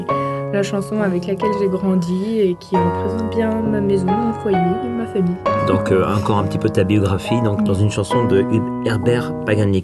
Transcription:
Already playing: F#3 G#4 A#4 G#5 A#5
0.09 C#3 C#5 C#6
0.99 F3
1.42 B4 B5
2.74 F#2 A#4 A#5
3.65 C#3
4.08 G#4 G#5
4.53 F#4 F#5
5.46 G#2 C#5 C#6
6.37 D#3
7.25 D#5 G#5
7.31 B5
8.11 B2 B4 B5
9.03 D#3

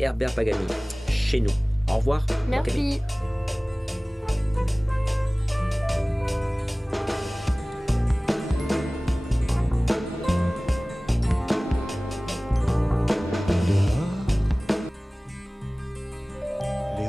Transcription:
Already playing: A#1
0.28 closed hi-hat
0.52 snare
0.68 snare, open hi-hat
1.08 G#1, closed hi-hat
1.48 closed hi-hat
1.88 closed hi-hat
2.28 snare, closed hi-hat
2.69 closed hi-hat
2.91 closed hi-hat
3.09 closed hi-hat
3.48 closed hi-hat
3.88 closed hi-hat
4.28 G#1, closed hi-hat
4.68 closed hi-hat
5.07 closed hi-hat
5.48 closed hi-hat
5.71 closed hi-hat
5.89 closed hi-hat
6.28 closed hi-hat
6.68 closed hi-hat
6.93 snare
7.07 snare, open hi-hat
7.47 kick, closed hi-hat
7.88 A#1, closed hi-hat
8.10 kick
8.28 snare, closed hi-hat
8.51 kick
8.69 snare, closed hi-hat
9.08 kick, closed hi-hat
9.31 A#1, closed hi-hat
9.49 A#1, closed hi-hat
9.71 A#1
9.88 snare, closed hi-hat
10.28 F2, closed hi-hat
10.68 kick, closed hi-hat
11.09 A#1, closed hi-hat
11.31 kick
11.48 snare, closed hi-hat
11.71 kick
11.89 closed hi-hat
12.11 closed hi-hat
12.28 closed hi-hat
12.50 A#1
12.68 A#1, kick, closed hi-hat
12.90 A#1
13.08 snare, closed hi-hat
13.33 snare
13.48 F2, snare, open hi-hat
13.88 kick, closed hi-hat
14.28 G#1, closed hi-hat
14.51 kick
14.69 snare, closed hi-hat

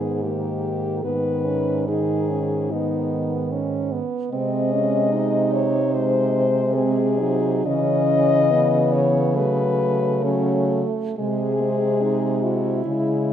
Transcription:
Already playing: G#2 D#3 B3 G#4
0.23 D#3 A#3 G4
1.04 G#2 D#3 B3 B4
1.45 C#4
1.88 D#3 D#4 G#4
2.31 C#4
2.71 D#3 B3 D#4
3.52 C#4
3.92 B3
4.31 C3 G#3 C4 D#5
4.72 C#4
5.12 D#4
5.54 C#5
5.94 G#3 C5
6.74 G#3 C4 G#4
7.19 F#3 D#4
7.66 C#3 E3 C#4 D#5
8.51 B3
8.93 C#5
9.36 F#3 A3 B4
10.24 F#3 C#4
11.17 C3 G#3 G#4
11.61 C4
12.03 D#4
12.43 E4 F#4
12.85 C#3 G#3 E4

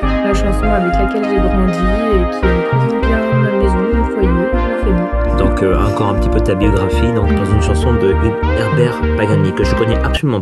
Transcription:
0.02 G#1 C4 D#4 G#4 D#5
0.32 G#1
0.47 G#1
0.62 G#1 F5
0.92 G#1
1.22 D#5
1.37 G#1
1.52 G#1
1.67 D#5
1.82 G#1
2.12 A#1
2.42 C2 C4 D#4 G4 A#4
2.72 C3
3.02 C2 C5
3.32 C3
3.62 C2 A#4
3.92 C2
4.22 C2 C5
4.52 A#1 A#3 D4 F4
4.82 A#1 D5
5.12 A#1
5.27 A#1
5.42 A#1
5.72 A#1
6.17 A#1
6.32 A#1
6.62 A#1 A#4
6.92 D2
7.22 D#2 A#3 D#4 G4
7.52 D#2
7.67 D#2
7.82 D#2 A#4
8.12 D#2
8.42 D#2 C5
8.72 D#3
8.85 A#4
9.02 D#2 A#4
9.32 D#3
9.62 C2 C4 D#4 G4 C5
9.92 C2 D#5
10.07 C2

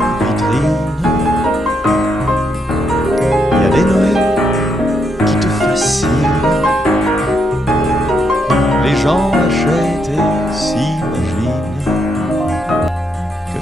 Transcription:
0.00 C5 G#5 C6
0.20 G#1 G#2
0.41 A#4 A#5
0.62 G#3 C4 D#4
1.04 D#1 D#2 G#4 G#5
1.26 G#4 G#5
1.44 G#3 C4 D#4 A#4 A#5
1.66 C5 C6
1.84 G#1 G#2 D#5 C6 D#6
2.27 G#3 C4 D#4 C5 C6
2.69 D#1 D#2
2.90 A#4 A#5
3.11 G#3 C4 D#4
3.32 G#4 G#5
3.51 D#1 D#2 G4 G5
3.72 A#4 A#5
3.94 A#3 C#4 D#4
4.15 G4 D#5 G5
4.37 A#1 A#2
4.79 A#3 C#4 D#4
5.19 G#1 G#2
5.60 G#3 C4 D#4 F4 F5
5.81 G4 G5
6.03 D#1 D#2
6.23 G#4 G#5
6.43 G#3 C4 D#4 A#4 A#5
6.64 C5 G#5 C6
6.85 G#1 G#2
7.06 A#4 A#5
7.26 G#3 D#4 F#4
7.67 D#1 D#2 G#4 G#5
7.89 G#4 G#5
8.09 G#3 D#4 F#4 A#4 A#5
8.30 C5 C6
8.50 C#2 C#3 C#5 C#6
8.71 A#4 A#5
8.92 G#3 C#4 F4
9.13 G#4 G#5
9.33 D#1 D#2 F4 C#5 F5
9.76 D#3 C#4 D#4 G4 G5
10.18 G#1 G#2 G#4 D#5 G#5
10.60 D#3 C4 D#4
11.02 D#1 D#2
11.44 D#3 C4 D#4
11.86 G#1 G#2
12.28 D#3 C4 D#4
12.69 D#1 D#2 D#5 D#6

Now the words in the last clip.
vitrines. Il y a des Noëls qui te fascinent. Les gens achètent et s'imaginent que